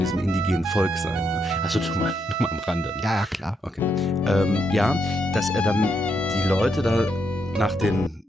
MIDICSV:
0, 0, Header, 1, 6, 480
1, 0, Start_track
1, 0, Tempo, 504202
1, 1666, Time_signature, 4, 2, 24, 8
1, 7679, End_track
2, 0, Start_track
2, 0, Title_t, "Bandoneon"
2, 0, Program_c, 0, 23
2, 32, Note_on_c, 0, 71, 67
2, 136, Note_off_c, 0, 71, 0
2, 154, Note_on_c, 0, 75, 62
2, 198, Note_off_c, 0, 75, 0
2, 259, Note_on_c, 0, 76, 78
2, 469, Note_off_c, 0, 76, 0
2, 489, Note_on_c, 0, 78, 72
2, 539, Note_off_c, 0, 78, 0
2, 614, Note_on_c, 0, 80, 88
2, 1093, Note_on_c, 0, 78, 80
2, 1095, Note_off_c, 0, 80, 0
2, 1427, Note_on_c, 0, 76, 69
2, 1449, Note_off_c, 0, 78, 0
2, 3079, Note_off_c, 0, 76, 0
2, 7679, End_track
3, 0, Start_track
3, 0, Title_t, "Violin"
3, 0, Program_c, 1, 40
3, 4020, Note_on_c, 1, 74, 58
3, 4091, Note_on_c, 1, 73, 88
3, 4105, Note_off_c, 1, 74, 0
3, 4330, Note_on_c, 1, 76, 76
3, 4344, Note_off_c, 1, 73, 0
3, 4473, Note_on_c, 1, 80, 68
3, 4488, Note_off_c, 1, 76, 0
3, 4554, Note_on_c, 1, 78, 87
3, 4568, Note_off_c, 1, 80, 0
3, 5078, Note_on_c, 1, 81, 100
3, 5092, Note_off_c, 1, 78, 0
3, 5318, Note_on_c, 1, 80, 91
3, 5332, Note_off_c, 1, 81, 0
3, 5553, Note_on_c, 1, 78, 89
3, 5567, Note_off_c, 1, 80, 0
3, 5791, Note_on_c, 1, 76, 105
3, 5805, Note_off_c, 1, 78, 0
3, 6275, Note_on_c, 1, 74, 87
3, 6289, Note_off_c, 1, 76, 0
3, 6497, Note_off_c, 1, 74, 0
3, 6502, Note_on_c, 1, 74, 89
3, 6743, Note_on_c, 1, 71, 74
3, 6757, Note_off_c, 1, 74, 0
3, 7209, Note_off_c, 1, 71, 0
3, 7679, End_track
4, 0, Start_track
4, 0, Title_t, "Hollow-body jazz guitar"
4, 0, Program_c, 2, 26
4, 7190, Note_on_c, 2, 73, 92
4, 7416, Note_off_c, 2, 73, 0
4, 7436, Note_on_c, 2, 71, 101
4, 7679, Note_off_c, 2, 71, 0
4, 7679, End_track
5, 0, Start_track
5, 0, Title_t, "Nylon-string guitar"
5, 0, Program_c, 3, 24
5, 4, Note_on_c, 3, 66, 66
5, 85, Note_off_c, 3, 66, 0
5, 1659, Note_on_c, 3, 52, 47
5, 1669, Note_on_c, 3, 59, 50
5, 1671, Note_on_c, 3, 61, 50
5, 1674, Note_on_c, 3, 64, 52
5, 1824, Note_off_c, 3, 52, 0
5, 1829, Note_off_c, 3, 59, 0
5, 1830, Note_off_c, 3, 61, 0
5, 1831, Note_off_c, 3, 64, 0
5, 1897, Note_on_c, 3, 52, 65
5, 1900, Note_on_c, 3, 59, 60
5, 1907, Note_on_c, 3, 61, 72
5, 1909, Note_on_c, 3, 64, 66
5, 1987, Note_off_c, 3, 52, 0
5, 1988, Note_off_c, 3, 59, 0
5, 1992, Note_off_c, 3, 61, 0
5, 1993, Note_off_c, 3, 64, 0
5, 3604, Note_on_c, 3, 49, 70
5, 3617, Note_on_c, 3, 54, 66
5, 3621, Note_on_c, 3, 57, 70
5, 3634, Note_on_c, 3, 61, 78
5, 3637, Note_on_c, 3, 66, 78
5, 5520, Note_off_c, 3, 49, 0
5, 5521, Note_off_c, 3, 54, 0
5, 5523, Note_on_c, 3, 47, 66
5, 5528, Note_off_c, 3, 57, 0
5, 5533, Note_on_c, 3, 54, 64
5, 5535, Note_off_c, 3, 61, 0
5, 5536, Note_off_c, 3, 66, 0
5, 5542, Note_on_c, 3, 59, 75
5, 5545, Note_on_c, 3, 62, 82
5, 5555, Note_on_c, 3, 66, 80
5, 7424, Note_off_c, 3, 47, 0
5, 7429, Note_off_c, 3, 54, 0
5, 7433, Note_off_c, 3, 59, 0
5, 7434, Note_on_c, 3, 47, 76
5, 7435, Note_off_c, 3, 62, 0
5, 7440, Note_off_c, 3, 66, 0
5, 7447, Note_on_c, 3, 50, 74
5, 7457, Note_on_c, 3, 56, 75
5, 7463, Note_on_c, 3, 59, 82
5, 7467, Note_on_c, 3, 68, 81
5, 7679, Note_off_c, 3, 47, 0
5, 7679, Note_off_c, 3, 50, 0
5, 7679, Note_off_c, 3, 56, 0
5, 7679, Note_off_c, 3, 59, 0
5, 7679, Note_off_c, 3, 68, 0
5, 7679, End_track
6, 0, Start_track
6, 0, Title_t, "Double bass"
6, 0, Program_c, 4, 43
6, 0, Note_on_c, 4, 30, 76
6, 674, Note_off_c, 4, 30, 0
6, 710, Note_on_c, 4, 40, 79
6, 1618, Note_off_c, 4, 40, 0
6, 3611, Note_on_c, 4, 30, 62
6, 5437, Note_off_c, 4, 30, 0
6, 5523, Note_on_c, 4, 30, 71
6, 7338, Note_off_c, 4, 30, 0
6, 7433, Note_on_c, 4, 32, 66
6, 7679, Note_off_c, 4, 32, 0
6, 7679, End_track
0, 0, End_of_file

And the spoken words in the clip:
diesem indigenen Volk sein. Ne? Also noch mal, noch mal am Rande. Ne? Ja, ja, klar. Okay. Ähm, ja, dass er dann die Leute da nach den